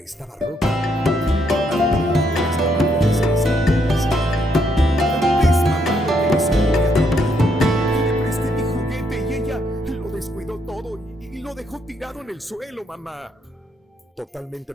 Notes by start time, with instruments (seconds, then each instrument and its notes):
0.41 nylon-string guitar D5
0.61 upright bass A1, steel-string acoustic guitar E3 G3 C4 E4, cuban tres C4, nylon-string guitar E5, high bongo, high conga
0.84 high bongo, high conga, claves
1.06 cuban tres G4, nylon-string guitar E5, high bongo, high conga
1.27 upright bass D2, steel-string acoustic guitar G3 C4 E4, high bongo
1.49 cuban tres C4, nylon-string guitar D5, muted steel-string acoustic guitar stroke, high bongo, high conga, claves
1.71 steel-string acoustic guitar A3 C4 F4, cuban tres F4, high conga
1.79 nylon-string guitar F5
1.91 upright bass E2, steel-string acoustic guitar D3 A3 C4, high bongo, low bongo, high conga
1.95 steel-string acoustic guitar F4
2.09 nylon-string guitar E5
2.15 cuban tres E4, high bongo, high conga
2.36 steel-string acoustic guitar B2 D3 G#3 B3 E4, cuban tres B3, nylon-string guitar E5, high bongo, high conga, claves
2.58 cuban tres D4, nylon-string guitar B4, high bongo, high conga
2.80 high bongo, high conga
3.01 upright bass A1, steel-string acoustic guitar D3 G#3 B3 E4, cuban tres A4, high bongo, high conga
3.23 muted steel-string acoustic guitar stroke, high bongo, high conga, claves
3.45 steel-string acoustic guitar B3 C4 E4, cuban tres B4, high conga
3.67 upright bass A1, steel-string acoustic guitar E3 B3 C4 E4, high bongo, low bongo, high conga, claves
3.88 cuban tres G4, nylon-string guitar D5, high bongo, high conga
4.11 steel-string acoustic guitar E3 G3 C4 E4, cuban tres C4, nylon-string guitar E5, high bongo
4.33 high bongo, high conga, claves
4.55 cuban tres G4, nylon-string guitar E5, high bongo, high conga
4.77 upright bass D2, steel-string acoustic guitar G3 C4 E4, high bongo
4.98 cuban tres C4, nylon-string guitar F5, muted steel-string acoustic guitar stroke, high bongo, high conga, claves
5.22 steel-string acoustic guitar A3 C4 F4, cuban tres F4, nylon-string guitar G5, high conga
5.43 upright bass E2, steel-string acoustic guitar D3 A3 C4 F4, nylon-string guitar F5, high bongo, low bongo, high conga
5.65 cuban tres E4, high bongo, high conga
5.86 steel-string acoustic guitar B2 D3 G#3 B3 E4, cuban tres B3, nylon-string guitar E5, high bongo, high conga, claves
6.08 cuban tres D4, nylon-string guitar E5, high bongo, high conga
6.30 nylon-string guitar D5, high bongo, high conga
6.51 upright bass A1, steel-string acoustic guitar D3 G#3 B3 E4, cuban tres A4, nylon-string guitar C5, high bongo, high conga
6.74 muted steel-string acoustic guitar stroke, high bongo, high conga, claves
6.95 steel-string acoustic guitar B3 C4 E4, cuban tres B5, high bongo, high conga
7.12 high conga
7.17 upright bass A1, steel-string acoustic guitar E3 B3 C4 E4, high bongo, claves
7.40 cuban tres A4, low bongo, low conga
7.60 upright bass A1, steel-string acoustic guitar A2 E3 B3 C4, cuban tres A3 E4 A4, nylon-string guitar A4, low bongo, low conga, claves
7.65 steel-string acoustic guitar E4